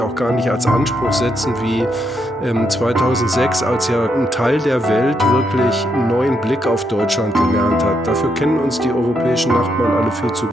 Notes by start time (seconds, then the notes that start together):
Already playing: E2 B2 G4 A4 E5 B5
0.29 B2 E5
0.67 C2 C6
1.05 G2 E5
1.43 A4
1.80 B4
2.17 A4
2.55 G2 E5
2.95 F#2 C6
3.33 F#3 E5
3.72 A4
4.08 B4
4.44 A4
4.83 F#3 E5
5.20 G2 B5
5.58 G3 E5
5.94 G4
6.29 A4
6.64 G4
6.99 G3 E5
7.35 E2 C6
7.71 E3 E5
8.08 G4
8.43 A4
8.80 G4
9.15 E3 E5
9.50 F#2 C6
9.84 D4 D5
10.23 A4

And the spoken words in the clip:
auch gar nicht als Anspruch setzen wie ähm, 2006, als ja ein Teil der Welt wirklich einen neuen Blick auf Deutschland gelernt hat. Dafür kennen uns die europäischen Nachbarn alle viel zu